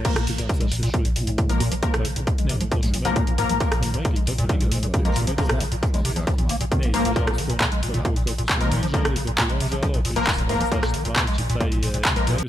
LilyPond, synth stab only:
\new Staff \with { instrumentName = "Synth stab" } { \time 4/4 \key bes \minor \tempo 4 = 135 <f bes bes'>8 r2 r8. <f bes bes'>16 r8 | <f bes bes'>16 r2 r8 <f bes bes'>8. <f bes bes'>8 | <f bes bes'>8 r2 r8. <f bes bes'>16 r8 | <f bes bes'>16 r2. r16 <f bes bes'>8 |
<f bes bes'>8 r2 r8. <f bes bes'>16 r8 | <f bes bes'>16 r2 r8 <f bes bes'>8. <f bes bes'>8 | <f bes bes'>8 r2 r8. <f bes bes'>16 r8 | }